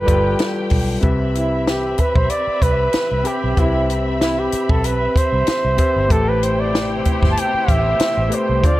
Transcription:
0.00 0.06 G3 medium
0.00 0.07 F4 medium
0.00 1.01 G4 medium
0.00 0.08 A4 medium
0.00 0.09 B4 medium
0.00 0.73 B4 loud
0.00 1.01 G5 medium
0.06 0.34 G1 medium
0.06 0.79 G3 medium
0.06 0.80 F4 medium
0.06 0.80 A4 medium
0.06 0.81 B4 medium
0.06 kick medium
0.06 closed hi-hat medium
0.39 snare loud
0.39 closed hi-hat medium
0.70 0.97 B1 medium
0.70 kick medium
0.70 open hi-hat medium
1.01 1.95 C2 medium
1.01 1.98 C4 medium
1.01 6.06 C4 medium
1.01 1.98 G4 medium
1.01 1.99 B4 medium
1.01 6.06 E5 medium
1.01 1.99 E5 medium
1.01 6.06 B5 medium
1.01 kick medium
1.01 closed hi-hat medium
1.35 1.70 E4 medium
1.35 closed hi-hat medium
1.67 2.01 G4 medium
1.67 snare loud
1.67 closed hi-hat medium
1.98 2.17 B4 medium
1.98 muted fingered electric bass stroke soft
1.98 kick medium
1.98 closed hi-hat medium
2.16 2.27 B1 medium
2.16 2.32 C5 medium
2.16 kick loud
2.30 2.64 D5 loud
2.30 closed hi-hat medium
2.47 muted fingered electric bass stroke soft
2.62 2.87 C2 medium
2.62 3.28 B4 medium
2.62 kick medium
2.62 closed hi-hat medium
2.93 muted fingered electric bass stroke soft
2.93 snare loud
2.93 closed hi-hat medium
3.12 3.23 C2 medium
3.24 3.49 C4 medium
3.24 3.49 G4 medium
3.24 3.61 G4 medium
3.24 3.50 B4 medium
3.24 3.51 G5 medium
3.24 closed hi-hat medium
3.44 3.55 B1 medium
3.55 4.49 C2 medium
3.55 4.51 C4 medium
3.55 4.52 G4 medium
3.55 4.52 B4 medium
3.55 4.53 E5 medium
3.55 kick medium
3.55 closed hi-hat medium
3.60 3.90 E4 medium
3.90 closed hi-hat medium
4.20 4.40 E4 medium
4.20 snare medium
4.20 closed hi-hat medium
4.39 4.71 G4 medium
4.52 muted fingered electric bass stroke soft
4.52 closed hi-hat medium
4.69 5.07 B1 medium
4.69 4.87 A4 medium
4.69 kick medium
4.84 5.19 B4 medium
4.84 closed hi-hat medium
5.16 6.13 C5 loud
5.16 muted fingered electric bass stroke soft
5.16 kick medium
5.16 closed hi-hat medium
5.33 5.44 C2 medium
5.47 snare loud
5.47 closed hi-hat medium
5.65 5.76 C2 medium
5.77 6.02 C4 medium
5.77 6.03 G4 medium
5.77 6.03 B4 medium
5.77 6.04 E5 medium
5.77 kick medium
5.77 closed hi-hat medium
5.96 6.08 G1 medium
6.08 7.02 A1 medium
6.08 8.61 B2 medium
6.08 8.61 C3 medium
6.08 7.04 A3 medium
6.08 8.61 A3 medium
6.08 8.60 E4 medium
6.08 7.05 G4 medium
6.08 8.61 G4 medium
6.08 6.30 A4 loud
6.08 7.06 B4 medium
6.08 8.60 C5 medium
6.08 7.06 C5 medium
6.08 8.60 G5 medium
6.08 kick loud
6.08 closed hi-hat medium
6.29 6.45 B4 medium
6.43 6.62 C5 medium
6.43 closed hi-hat medium
6.60 6.91 D5 medium
6.75 snare loud
6.75 closed hi-hat medium
7.05 muted fingered electric bass stroke soft
7.05 kick medium
7.05 closed hi-hat medium
7.23 7.35 G1 medium
7.23 kick medium
7.23 snare soft
7.32 7.41 A5 medium
7.37 7.72 G5 loud
7.37 closed hi-hat medium
7.54 muted fingered electric bass stroke soft
7.68 7.94 A1 medium
7.68 8.36 E5 medium
7.68 kick medium
7.68 closed hi-hat medium
8.00 muted fingered electric bass stroke medium
8.00 snare loud
8.00 closed hi-hat medium
8.17 8.29 A1 medium
8.29 8.55 A3 medium
8.29 8.55 G4 medium
8.29 8.56 B4 medium
8.29 8.56 C5 medium
8.29 closed hi-hat medium
8.35 8.68 C5 medium
8.49 8.64 C2 medium
8.62 8.79 D2 medium
8.62 8.79 D3 medium
8.62 8.79 A3 medium
8.62 8.79 C4 medium
8.62 8.79 D4 medium
8.62 8.79 F4 medium
8.62 8.79 C5 medium
8.62 8.79 F5 medium
8.62 kick loud
8.62 closed hi-hat medium
8.67 8.79 D5 loud

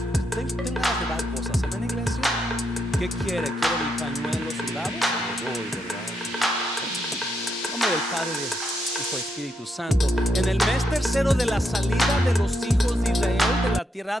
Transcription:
0.00 0.66 A#1 loud
0.00 9.90 A#3 medium
0.00 9.91 F4 medium
0.00 9.91 A#4 medium
0.00 9.91 F5 medium
0.00 riser medium
0.14 kick loud
0.14 cross-stick medium
0.14 closed hi-hat medium
0.32 cross-stick medium
0.32 closed hi-hat medium
0.49 closed hi-hat medium
0.59 cross-stick medium
0.67 1.53 A#1 medium
0.67 closed hi-hat medium
0.76 cross-stick medium
0.84 clap loud
0.84 closed hi-hat medium
1.02 cross-stick medium
1.19 cross-stick medium
1.19 closed hi-hat medium
1.37 closed hi-hat medium
1.46 cross-stick medium
1.54 2.22 A#1 medium
1.54 kick loud
1.54 closed hi-hat medium
1.63 cross-stick medium
1.72 closed hi-hat medium
1.89 cross-stick medium
1.89 closed hi-hat medium
2.06 kick medium
2.06 cross-stick medium
2.06 closed hi-hat medium
2.24 2.75 A#1 loud
2.24 clap loud
2.24 closed hi-hat medium
2.33 cross-stick medium
2.51 cross-stick medium
2.59 closed hi-hat medium
2.76 3.45 A#1 loud
2.76 cross-stick medium
2.76 closed hi-hat medium
2.94 kick loud
2.94 cross-stick medium
2.94 closed hi-hat medium
3.11 closed hi-hat medium
3.20 kick medium
3.20 cross-stick medium
3.29 closed hi-hat medium
3.38 cross-stick medium
3.40 cross-stick medium
3.43 cross-stick soft
3.46 cross-stick soft
3.46 closed hi-hat medium
3.49 cross-stick soft
3.52 cross-stick soft
3.63 4.32 A#1 medium
3.63 cross-stick soft
3.63 clap loud
3.63 closed hi-hat medium
3.81 cross-stick medium
3.98 closed hi-hat medium
4.07 cross-stick soft
4.15 closed hi-hat medium
4.25 cross-stick medium
4.33 5.02 A#1 loud
4.33 kick loud
4.33 closed hi-hat medium
4.42 cross-stick soft
4.50 closed hi-hat medium
4.59 cross-stick medium
4.68 closed hi-hat medium
4.85 kick medium
4.85 cross-stick medium
4.85 closed hi-hat medium
5.02 5.54 A#1 loud
5.02 cross-stick medium
5.02 clap loud
5.02 closed hi-hat medium
5.29 cross-stick soft
5.38 closed hi-hat medium
5.47 cross-stick medium
5.55 6.24 A#1 loud
5.55 closed hi-hat medium
5.73 kick loud
5.73 cross-stick medium
5.73 closed hi-hat medium
5.90 cross-stick medium
5.90 closed hi-hat medium
6.08 closed hi-hat medium
6.21 7.11 A#1 loud
6.21 cross-stick medium
6.25 closed hi-hat medium
6.34 cross-stick medium
6.42 clap loud
6.42 closed hi-hat medium
6.60 cross-stick medium
6.77 cross-stick medium
6.77 closed hi-hat medium
6.95 closed hi-hat medium
7.04 cross-stick soft
7.12 7.81 A#1 loud
7.12 kick loud
7.12 closed hi-hat medium
7.22 cross-stick medium
7.47 cross-stick medium
7.47 closed hi-hat medium
7.64 kick medium
7.64 cross-stick medium
7.64 closed hi-hat medium
7.82 8.33 A#1 loud
7.82 clap loud
7.82 closed hi-hat medium
7.91 cross-stick medium
8.09 cross-stick soft
8.11 cross-stick soft
8.14 cross-stick medium
8.17 cross-stick medium
8.17 closed hi-hat medium
8.20 cross-stick medium
8.23 cross-stick medium
8.34 9.03 A#1 loud
8.34 cross-stick medium
8.34 closed hi-hat medium
8.52 kick loud
8.52 cross-stick medium
8.52 closed hi-hat medium
8.61 clap soft
8.69 closed hi-hat medium
8.87 closed hi-hat medium
8.96 cross-stick medium
9.04 closed hi-hat medium
9.91 10.42 A#1 medium
9.91 13.79 A#3 medium
9.91 kick loud
9.91 closed hi-hat medium
10.00 cross-stick medium
10.00 tambourine medium
10.09 closed hi-hat medium
10.18 cross-stick medium
10.26 closed hi-hat medium
10.31 13.79 F4 loud
10.31 tambourine medium
10.43 11.47 A#1 medium
10.43 cross-stick medium
10.43 closed hi-hat medium
10.61 cross-stick medium
10.61 clap loud
10.61 closed hi-hat medium
10.74 13.79 F5 medium
10.87 13.79 A#4 medium
10.87 cross-stick medium
10.96 closed hi-hat medium
11.05 cross-stick medium
11.13 closed hi-hat medium
11.30 kick loud
11.30 cross-stick medium
11.30 closed hi-hat medium
11.40 tambourine medium
11.48 12.17 A#1 medium
11.48 cross-stick medium
11.48 closed hi-hat medium
11.57 kick medium
11.65 closed hi-hat medium
11.75 cross-stick medium
11.75 tambourine medium
11.83 closed hi-hat medium
11.92 cross-stick medium
12.01 clap loud
12.01 closed hi-hat medium
12.10 tambourine medium
12.18 12.51 F2 medium
12.18 cross-stick medium
12.35 cross-stick medium
12.35 closed hi-hat medium
12.53 closed hi-hat medium
12.62 cross-stick medium
12.62 tambourine soft
12.70 13.21 A#1 loud
12.70 kick loud
12.70 closed hi-hat medium
12.80 cross-stick medium
12.80 tambourine medium
12.88 closed hi-hat medium
13.06 cross-stick medium
13.06 closed hi-hat medium
13.15 tambourine medium
13.23 13.79 A#1 medium
13.23 cross-stick medium
13.23 closed hi-hat medium
13.41 clap loud
13.41 closed hi-hat medium
13.50 cross-stick medium
13.67 cross-stick medium
13.75 closed hi-hat medium

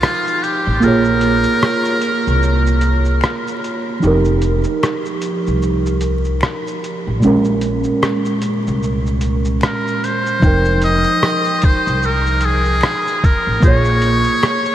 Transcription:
0.00 0.77 F3 medium
0.00 0.78 D#4 medium
0.00 0.45 F4 loud
0.00 0.80 A#4 medium
0.00 0.79 G5 medium
0.00 finger snap medium
0.00 cross-stick medium
0.00 shaker soft
0.27 shaker medium
0.43 0.85 G4 medium
0.43 closed hi-hat medium
0.43 shaker soft
0.67 0.82 A1 medium
0.80 1.43 A#1 medium
0.80 3.97 A#3 medium
0.80 3.98 F4 medium
0.80 3.63 A#4 loud
0.80 shaker medium
0.85 4.00 G#4 medium
0.85 4.01 C#5 medium
1.04 shaker soft
1.21 closed hi-hat medium
1.21 shaker soft
1.43 shaker medium
1.63 finger snap medium
1.63 cross-stick loud
1.63 shaker soft
1.85 shaker medium
2.02 closed hi-hat medium
2.02 shaker soft
2.27 3.19 C2 medium
2.27 shaker soft
2.43 shaker medium
2.66 shaker medium
2.81 closed hi-hat medium
2.81 shaker medium
3.05 shaker soft
3.21 finger snap medium
3.21 cross-stick loud
3.21 shaker medium
3.47 shaker medium
3.64 closed hi-hat medium
3.64 shaker soft
4.00 4.63 F1 loud
4.00 7.17 F3 medium
4.00 7.18 D#4 medium
4.00 shaker medium
4.05 7.20 G4 medium
4.05 7.21 A#4 medium
4.25 shaker soft
4.42 closed hi-hat medium
4.42 shaker soft
4.64 shaker soft
4.83 finger snap medium
4.83 cross-stick loud
4.83 shaker medium
5.05 shaker medium
5.22 closed hi-hat medium
5.22 shaker medium
5.47 6.39 C2 medium
5.47 shaker soft
5.62 shaker medium
5.86 shaker soft
6.01 closed hi-hat medium
6.01 shaker medium
6.25 shaker soft
6.41 finger snap medium
6.41 cross-stick medium
6.41 shaker soft
6.67 shaker soft
6.84 closed hi-hat medium
6.84 shaker soft
7.07 7.22 A1 medium
7.20 7.83 A#1 medium
7.20 10.37 A#2 medium
7.20 10.38 G#3 medium
7.20 shaker medium
7.25 10.39 C#4 medium
7.25 10.41 A#4 medium
7.44 shaker soft
7.61 closed hi-hat medium
7.61 shaker soft
7.84 shaker medium
8.03 finger snap medium
8.03 cross-stick loud
8.03 shaker soft
8.25 shaker medium
8.42 closed hi-hat medium
8.42 shaker medium
8.67 9.59 C2 medium
8.67 shaker soft
8.83 shaker medium
9.06 shaker soft
9.21 closed hi-hat medium
9.21 shaker soft
9.45 shaker soft
9.61 10.06 A#4 medium
9.61 finger snap medium
9.61 cross-stick loud
9.61 shaker medium
9.87 shaker soft
10.04 10.84 C5 loud
10.04 closed hi-hat medium
10.04 shaker soft
10.26 shaker soft
10.40 11.03 F1 loud
10.40 13.57 F3 medium
10.40 13.58 D#4 medium
10.40 kick loud
10.40 shaker medium
10.44 13.61 A#4 medium
10.44 13.59 G5 medium
10.65 shaker soft
10.82 11.67 D#5 loud
10.82 closed hi-hat medium
10.82 shaker soft
11.03 shaker soft
11.23 finger snap medium
11.23 cross-stick loud
11.23 shaker medium
11.45 shaker medium
11.62 12.07 C5 loud
11.62 kick medium
11.62 closed hi-hat medium
11.62 shaker medium
11.87 12.79 C2 medium
11.87 shaker medium
12.02 12.47 A#4 loud
12.02 shaker medium
12.26 shaker soft
12.41 closed hi-hat medium
12.41 shaker soft
12.45 13.27 G#4 loud
12.65 shaker soft
12.81 finger snap medium
12.81 cross-stick loud
12.81 shaker soft
13.07 shaker soft
13.24 13.64 A#4 medium
13.24 kick medium
13.24 closed hi-hat medium
13.24 shaker soft
13.47 13.62 A1 medium
13.60 14.23 A#1 medium
13.60 14.74 A#3 medium
13.60 14.74 F4 medium
13.60 kick loud
13.60 shaker medium
13.65 14.74 G#4 medium
13.65 14.74 C#5 loud
13.65 14.74 C#5 medium
13.85 shaker medium
14.02 closed hi-hat medium
14.02 shaker soft
14.24 shaker soft
14.43 finger snap medium
14.43 cross-stick loud
14.43 shaker medium
14.65 shaker medium

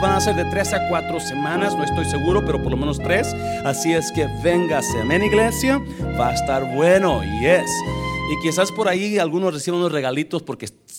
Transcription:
0.00 0.59 G#5 loud
0.06 1.33 F1 loud
0.06 1.31 F3 medium
0.06 1.31 C4 medium
0.06 1.32 D#4 medium
0.06 1.32 G#4 medium
0.65 1.15 F5 medium
1.21 1.56 G#5 medium
1.54 2.26 F3 medium
1.54 2.29 C4 medium
1.54 2.29 D#4 medium
1.54 2.29 G#4 medium
1.54 2.63 G#5 medium
1.91 2.24 F1 medium
2.27 2.61 C#2 loud
2.27 2.91 F3 medium
2.27 2.92 A#3 medium
2.27 2.92 C#4 medium
2.27 2.92 G#4 medium
2.65 2.98 C#2 loud
2.99 3.53 F#1 medium
2.99 4.27 F#3 medium
2.99 4.28 A#3 medium
2.99 3.04 E5 medium
3.04 4.28 F4 medium
3.04 4.28 G#4 medium
3.04 3.78 F5 medium
3.60 muted fingered electric bass stroke soft
3.77 4.41 G#5 medium
3.97 muted fingered electric bass stroke soft
4.15 4.47 G#1 medium
4.46 4.52 A5 medium
4.50 4.82 F#3 medium
4.50 4.83 A#3 medium
4.50 4.84 F4 medium
4.50 4.84 G#4 medium
4.50 4.89 A#5 medium
4.72 muted fingered electric bass stroke soft
4.88 5.22 F1 medium
4.88 5.24 F#3 medium
4.88 5.26 A#3 medium
4.88 5.26 F4 medium
4.88 5.27 G#4 medium
4.88 5.64 B5 loud
5.25 5.91 D2 medium
5.25 5.88 F#3 medium
5.25 5.89 C#4 medium
5.25 5.89 E4 medium
5.25 5.90 B4 medium
5.99 6.50 C#2 medium
5.99 7.25 F3 medium
5.99 7.25 C4 medium
5.99 7.25 D#4 medium
5.99 7.26 A#4 medium
6.05 6.73 F5 medium
6.58 muted fingered electric bass stroke soft
6.78 7.51 G#5 medium
6.94 muted fingered electric bass stroke soft
7.11 7.44 D#2 medium
7.47 7.80 F3 medium
7.47 7.80 C4 medium
7.47 7.81 D#4 medium
7.47 7.81 G#4 medium
7.51 7.81 A#5 medium
7.69 muted fingered electric bass stroke soft
7.82 8.80 F3 medium
7.82 8.80 C4 medium
7.82 7.87 B5 medium
7.86 8.36 C2 medium
7.86 8.81 D#4 medium
7.86 8.81 C5 medium
7.86 8.62 C6 medium

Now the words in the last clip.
Van a ser de tres a cuatro semanas. No estoy seguro, pero por lo menos tres. Así es que véngase. Amén, iglesia. Va a estar bueno. Yes. Y quizás por ahí algunos reciban unos regalitos porque